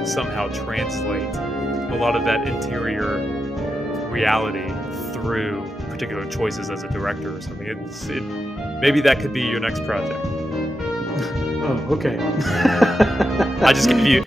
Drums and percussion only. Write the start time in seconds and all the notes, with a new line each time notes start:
0.22 concert bass drum, snare
0.36 snare
0.50 snare
0.77 concert bass drum, snare
1.19 snare
1.33 concert bass drum, snare, crash
1.75 snare
1.89 concert bass drum
2.17 snare
2.45 concert bass drum, snare
2.59 snare
2.73 snare
3.01 concert bass drum, snare
3.42 snare
3.56 concert bass drum, snare, crash
3.98 snare
4.12 concert bass drum
4.40 snare
4.68 concert bass drum, snare
4.82 snare
4.96 snare
5.23 concert bass drum, snare
5.65 snare
5.79 concert bass drum, snare, crash
6.21 snare
6.34 concert bass drum
6.90 concert bass drum, snare
7.46 concert bass drum, snare
8.01 concert bass drum, snare, crash
8.15 snare
8.29 snare
8.57 concert bass drum
8.85 snare
9.12 concert bass drum, snare
9.40 snare
9.54 snare
9.68 concert bass drum, snare
10.10 snare
10.24 concert bass drum, snare, crash
10.37 snare
10.51 snare
10.79 concert bass drum
11.07 snare
11.35 concert bass drum, snare
11.62 snare
11.76 snare
11.90 concert bass drum, snare
12.32 snare
12.46 concert bass drum, snare, crash
12.60 snare
12.73 snare
13.01 concert bass drum
13.29 snare
13.57 concert bass drum, snare
13.85 snare
13.98 snare
14.12 concert bass drum, snare